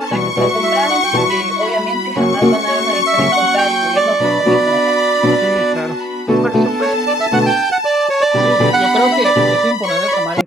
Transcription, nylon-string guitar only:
0.10 E2 B2 E3 G3 B3 F#4
0.36 E2 B2 E3 G3 B3 F#4
1.13 E2 B2 E3 G3 B3 F#4
2.15 F#2 C#3 F#3 A#3 C#4 F#4
2.41 F#2 C#3 F#3 A#3 C#4 F#4
3.17 F#2 C#3 F#3 A#3 C#4 F#4
4.19 B2 F#3 B3 D4 F#4
4.46 B2 F#3 B3 D4 F#4
5.23 B2 F#3 B3 D4 F#4
6.27 B2 D3 A3 B3 F#4
6.53 B2 D3 A3 B3 F#4
7.31 B2 D3 A3 B3 F#4
8.34 B2 D3 G3 B3 G4
8.59 B2 D3 G3 B3 G4
9.36 B2 D3 G3 B3 G4
10.37 C#3 F3 G#3 C#4 F4

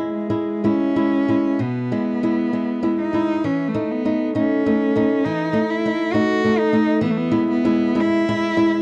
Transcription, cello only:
Already playing: G#3
0.13 G#3
0.65 C#4
1.62 B3
3.01 D#4
3.45 C#4
3.68 A3
3.91 B3
4.37 C#4
5.25 D#4
5.70 E4
6.13 F#4
6.59 D#4
7.03 B3
7.11 A3
7.17 B3
7.50 B3
8.00 E4

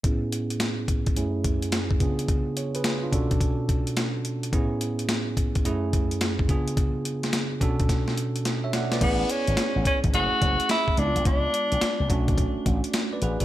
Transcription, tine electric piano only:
0.03 A2 B3 C#4 E4 G#4
1.16 F#2 A3 C#4 E4 G#4
2.00 C#3 B3 D4 F4 G#4
2.57 C#5
2.75 G#4 B4
2.85 F4 G#4
3.03 D4 F4
3.12 B2 C#4 D4 F#4 A4
4.52 A2 B3 C#4 E4 G#4
5.65 F#2 A3 C#4 E4 G#4
6.48 C#3 B3 D4 F4 G#4
7.60 B2 C#4 D4 F#4 A4
8.64 C#5 E5
8.74 D5 F#5
8.92 B4 D5
9.01 B3 C#4 E4 G#4
10.13 A3 C#4 E4 G#4
10.97 G#3 B3 D4 E4
11.06 F4
12.09 A3 C#4 D4 F#4
13.13 B4 D5
13.22 G#4 B4
13.41 A4

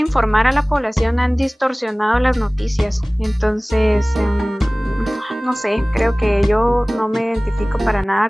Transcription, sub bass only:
0.07 G1
0.53 G1
0.98 D2
2.13 A#1
2.35 G1
2.80 A#1
3.26 A#1
3.71 C2
4.17 C2
4.62 G1
5.77 A1
5.99 A#1
6.44 G1
7.36 G1
7.81 G1

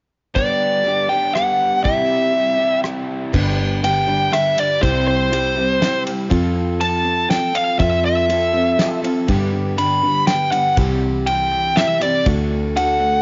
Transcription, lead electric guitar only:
0.35 D5
1.09 G5
1.35 F#5
1.84 E5
3.84 G5
4.34 E5
4.59 D5
4.82 C5
5.08 C5
6.81 A5
7.30 G5
7.55 F5
7.79 E5
8.05 E5
9.78 B5
10.27 G5
10.52 F#5
11.27 G5
11.77 E5
12.03 D5
12.77 F#5

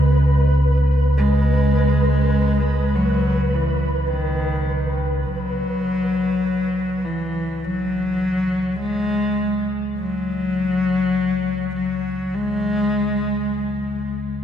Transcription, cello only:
Already playing: G#3
1.17 G#3
2.96 F#3
3.54 E3
4.11 D#3
5.27 F#3
7.05 E3
7.64 F#3
8.80 G#3
9.99 F#3
11.76 F#3
12.34 G#3

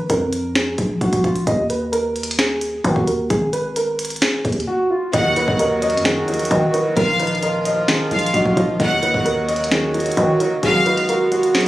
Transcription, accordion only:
5.13 D#3 F#3 A#3 F#4
6.97 F3 F4
8.80 F#3 F#4
10.63 G#3 B3

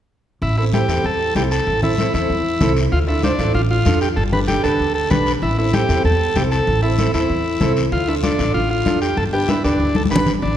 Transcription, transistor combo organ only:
0.42 E4
0.58 E4
0.74 G4
1.06 A4
1.36 G4
1.52 A4
1.83 E4
2.15 E4
2.92 F4
3.08 E4
3.24 D4
3.55 F4
3.71 F4
4.02 G4
4.16 A4
4.33 B4
4.48 G4
4.64 A4
4.95 A4
5.11 B4
5.43 E4
5.59 E4
5.74 G4
6.05 A4
6.36 G4
6.52 A4
6.82 E4
7.14 E4
7.92 F4
8.08 E4
8.23 D4
8.54 F4
8.71 F4
9.02 G4
9.17 A4
9.33 G4
9.48 E4
9.64 D4
9.96 A4
10.11 B4
10.43 D4

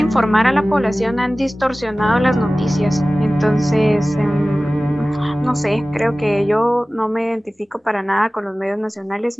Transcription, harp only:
Already playing: B1 G4 B4 D5 F#5
1.98 B1
2.04 F#2
2.11 F#3
2.18 B3
2.24 C#4
2.31 F#4

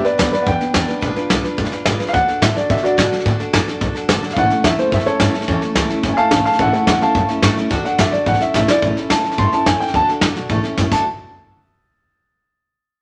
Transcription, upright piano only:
0.05 B4 D5
0.19 B4 D5
0.32 B4 D5
0.43 F#5
0.48 G5
2.09 F5
2.13 F#5
2.42 E5
2.56 D5
2.71 E5
2.83 F#4 D5
4.33 F5
4.38 F#5
4.65 E5
4.79 C5
4.94 E5
5.06 A4 C#5
6.13 F5 G#5
6.18 A5
6.31 F5 A5
6.45 F5 A5
6.60 A4 F#5
6.73 A4 F#5
6.87 A4 F#5
7.02 F5 A5
7.85 F#5
7.99 E5
8.12 D5
8.27 F#5
8.42 E5
8.55 E5
8.69 D5
9.11 A5
9.39 C6
9.53 A5
9.67 G#5
9.80 G5
9.95 A5
10.92 A5

